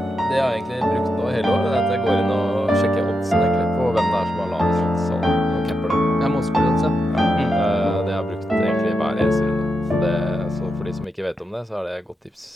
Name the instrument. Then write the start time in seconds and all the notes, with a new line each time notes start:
grand piano
Already playing: F#2 A3 D4 A4 F#5
0.18 A#5
0.81 F#2 A3 D4 A4 A5
1.44 G2 A#3 D4 G4 G5
1.75 F5
2.06 G2 A#3 D4 G4 G5
2.68 G2 A#3 D4 G4 D5
3.31 F2 A3 D4 A4 F5
3.97 A#5
4.59 F2 A3 D4 A4 A5
5.23 E2 A3 C#4 A4 G5
5.90 E2 A3 C#4 A4 C#6
6.55 E2 A3 C#4 A4 A5
7.18 F2 A3 D4 A4 G5
7.51 F5
7.84 G2 G3 D4 A#4
8.50 A2 G3 A3 A4 E5
8.68 C#5
9.20 D2 F3 A3 A4 C#5
9.90 D2 F3 A3 A4 D5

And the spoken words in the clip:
det jeg har egentlig brukt nå i hele år, er at jeg går inn og sjekker oddsen egentlig på hvem det er som har lavest odds, alle, og capper den. ja, målskårerodds, ja. Ja. Mm. Eh, det har jeg brukt egentlig hver eneste runde. Og det, så for de som ikke vet om det, så er det et godt tips.